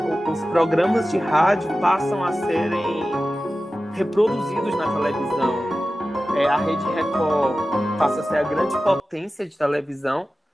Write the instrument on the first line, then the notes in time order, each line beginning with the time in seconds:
honky-tonk piano
Already playing: F3 G#3 F4 F#4 F#5
0.11 G#4 G#5
0.25 G#2 A#4 A#5
0.42 G#4 G#5
0.55 F3 G#3 F4 F5
0.71 G#4 G#5
0.84 G#2 F#4 F#5
0.98 F4 F5
1.12 D#3 G#3 C4
1.28 F#4 F#5
1.41 D#2
1.56 G#4 G#5
1.70 D#3 G#3 C4 F#4 F#5
1.98 C#3 G#4 G#5
2.27 F3 G#3 C#4 F#4 F#5
2.42 G#4 G#5
2.55 G#2 G#4 G#5
2.72 C5 C6
2.84 F3 G#3 C#4 A#4 A#5
3.01 G#4 G#5
3.12 C#3 C#5 C#6
3.44 F3 G#3 C#4
3.72 G#2
3.99 F3 G#3 C#4
4.27 C#3 B4 B5
4.56 F3 G#3 C#4 A#4 A#5
4.72 B4 B5
4.85 G#2 C#5 C#6
5.02 B4 B5
5.14 F3 G#3 C#4 G#4 G#5
5.30 B4 B5
5.42 F#2 A#4 A#5
5.71 F#3 A#3 C#4 C#5 C#6
6.00 C#2
6.15 C5 C6
6.29 F#3 A#3 C#4 C#5 C#6
6.44 D#5 D#6
6.57 G2 C#5 C#6
6.85 E3 A#3 C#4 C5 C6
7.01 C#5 C#6
7.13 G2 D#5 D#6
7.30 C#5 C#6
7.43 E3 A#3 C#4 A#4 A#5
7.58 C#5 C#6
7.72 G#2 C5 C6
8.00 F#3 G#3 C4 D#5 D#6
8.30 D#2
8.45 C#5 C#6
8.57 F#3 G#3 C4 C5 C6
8.74 D#5 D#6
8.86 C#3 C#5 C#6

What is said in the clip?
Os programas de rádio passam a serem reproduzidos na televisão. É, a Rede Record passa a ser a grande potência de televisão,